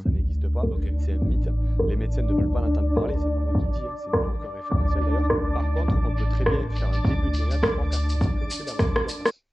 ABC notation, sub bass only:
X:1
M:4/4
L:1/8
Q:"Swing 16ths" 1/4=103
K:Cmix
V:1 name="Sub bass" clef=bass
D,,2 D,,2 A,,,4 | D,,2 D,,2 z4 | D,,2 D,,2 A,,,4 | D,,2 D,,2 z4 |]